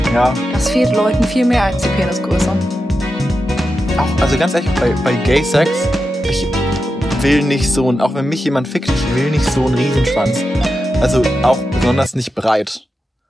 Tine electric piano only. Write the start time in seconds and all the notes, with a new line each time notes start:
Already playing: F#3 A#3 C#4 D#4
0.06 F#3 A#3 C#4 D#4
1.83 F#3 G#3 B3 D#4
2.41 F#3 G#3 B3 D#4
3.88 F#3 A#3 C#4 F4
4.77 F#3 A#3 C#4 F4
6.53 G3 A#3 C#4 E4
7.12 G3 A#3 C#4 G4
8.88 F#3 A#3 C#4 D#4
10.35 F#3 A#3 C#4 D#4
10.94 F#3 A#3 C#4 D#4
11.23 F#3 G#3 B3 D#4